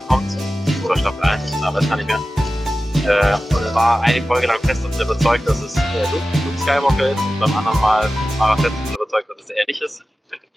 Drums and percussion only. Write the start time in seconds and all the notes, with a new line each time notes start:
0.10 kick, open hi-hat, shaker
0.39 open hi-hat, shaker
0.67 snare, open hi-hat, shaker
0.95 kick, open hi-hat, shaker
1.24 kick, open hi-hat, shaker
1.52 open hi-hat, shaker
1.67 shaker
1.81 snare, open hi-hat, shaker
2.09 open hi-hat, shaker
2.37 kick, open hi-hat, shaker
2.66 open hi-hat, shaker
2.93 snare, open hi-hat, shaker
3.21 kick, open hi-hat, shaker
3.50 kick, open hi-hat, shaker
3.79 open hi-hat, shaker
3.93 shaker
4.07 snare, open hi-hat, shaker
4.35 open hi-hat, shaker
4.50 shaker
4.64 kick, open hi-hat, shaker
4.92 open hi-hat, shaker
5.06 shaker
5.20 snare, open hi-hat, shaker
5.48 kick, open hi-hat, shaker
5.62 shaker
5.75 kick, crash, shaker
6.04 open hi-hat, shaker
6.19 shaker
6.34 snare, open hi-hat, shaker
6.61 open hi-hat, shaker
6.89 kick, open hi-hat, shaker
7.17 open hi-hat, shaker
7.46 snare, open hi-hat, shaker
7.74 kick, open hi-hat, shaker
8.02 open hi-hat, shaker
8.17 snare
8.29 open hi-hat, shaker
8.44 shaker
8.58 snare, open hi-hat, shaker
8.85 open hi-hat, shaker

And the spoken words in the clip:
kommt. Oder Staffel 1, na, weiß gar nicht mehr. Äh, und er war eine Folge lang fest davon überzeugt, dass es äh, Luke, Luke Skywalker ist. Und beim anderen Mal war er fest davon überzeugt, dass es er nicht ist.